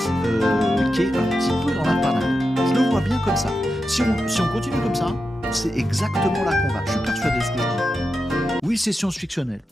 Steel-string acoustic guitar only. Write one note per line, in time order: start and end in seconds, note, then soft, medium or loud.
0.04 0.73 F2 medium
0.40 0.75 F3 medium
0.40 0.75 A3 medium
0.40 0.76 C4 medium
0.40 0.76 F4 medium
0.78 1.46 C3 loud
1.13 1.47 F3 medium
1.13 1.48 A3 loud
1.13 1.48 C4 loud
1.13 1.48 F4 loud
1.49 2.17 F2 medium
1.84 2.18 F3 loud
1.84 2.19 A3 medium
1.84 2.19 C4 medium
1.84 2.20 F4 medium
2.21 2.89 C3 medium
2.57 2.91 F3 medium
2.57 2.91 A3 medium
2.57 2.91 C4 loud
2.57 2.92 F4 loud
2.93 3.61 G2 medium
3.28 3.62 G3 medium
3.28 3.62 A#3 medium
3.28 3.63 D4 loud
3.28 3.63 G4 loud
3.64 3.98 G2 loud
4.00 4.34 A2 medium
4.35 5.04 A#2 medium
4.70 5.05 D3 medium
4.70 5.06 A#3 medium
4.70 5.06 D4 medium
4.70 5.06 F4 medium
5.08 5.42 A#2 medium
5.43 5.78 A2 medium
5.79 6.48 G2 medium
6.14 6.33 G3 medium
6.14 6.33 A#3 medium
6.14 6.34 D4 medium
6.14 6.33 G4 loud
6.34 6.51 D4 soft
6.34 6.50 G4 medium
6.51 6.85 G2 loud
6.87 7.21 A2 loud
7.23 7.91 A#2 medium
7.58 7.92 D3 medium
7.58 7.93 A#3 loud
7.58 7.93 D4 medium
7.58 7.94 F4 medium
7.95 8.60 F2 loud
8.30 8.48 D3 medium
8.30 8.49 A#3 medium
8.30 8.49 D4 medium
8.30 8.48 F4 loud
8.49 8.60 D4 soft
8.49 8.60 F4 medium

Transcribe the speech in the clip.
euh, qui est un petit peu dans la panade. Je le vois bien comme ça. Si on, si on continue comme ça, c'est exactement là qu'on va. Je suis persuadé de ce que je dis. Oui, c'est science-fictionnel.